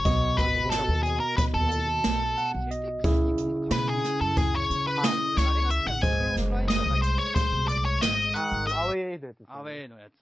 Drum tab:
HH |xxxxxxxxx|xxxxxxxxx|xxxxxxxxx|
SD |--o---o--|--oo--oo-|-oo---o--|
BD |oo--o----|o---o----|o---o----|